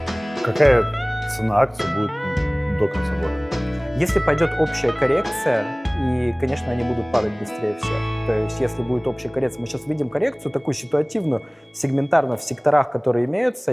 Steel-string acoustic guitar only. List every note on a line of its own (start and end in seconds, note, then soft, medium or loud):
0.06 0.35 E3 medium
0.06 0.35 G#3 medium
0.06 0.35 B3 medium
0.06 0.34 E4 loud
0.35 0.64 B3 soft
0.35 0.63 E4 medium
0.65 1.74 A2 medium
1.22 1.77 B2 medium
1.79 2.34 C#3 medium
2.37 3.46 D3 medium
2.94 3.21 F#3 medium
2.94 3.22 A3 medium
2.94 3.22 D4 medium
2.94 3.21 E4 medium
3.23 3.51 D4 soft
3.23 3.50 E4 medium
3.51 3.79 F#3 medium
3.51 3.79 A3 medium
3.51 3.79 D4 medium
3.51 3.78 E4 medium
3.79 4.08 D4 soft
3.79 4.07 E4 medium
4.08 5.19 A2 medium
4.66 5.22 E3 medium
4.66 5.22 A3 medium
4.66 5.22 C#4 soft
4.66 5.23 E4 medium
5.24 5.53 E3 medium
5.24 5.54 A3 medium
5.24 5.54 C#4 medium
5.24 5.53 E4 medium
5.55 5.85 C#4 medium
5.55 5.84 E4 medium
5.85 7.07 E2 medium
6.47 6.79 E3 soft
6.47 6.79 G#3 soft
6.47 6.79 B3 medium
6.47 6.79 E4 medium
6.80 7.13 B3 medium
6.80 7.12 E4 medium
7.14 7.46 E3 soft
7.14 7.47 G#3 medium
7.14 7.47 B3 medium
7.14 7.47 E4 medium
7.48 7.82 B3 soft
7.48 7.82 E4 medium
7.83 12.66 A2 medium
7.83 12.67 E3 medium
7.83 12.68 A3 medium
7.83 12.68 C#4 medium
7.83 12.69 E4 medium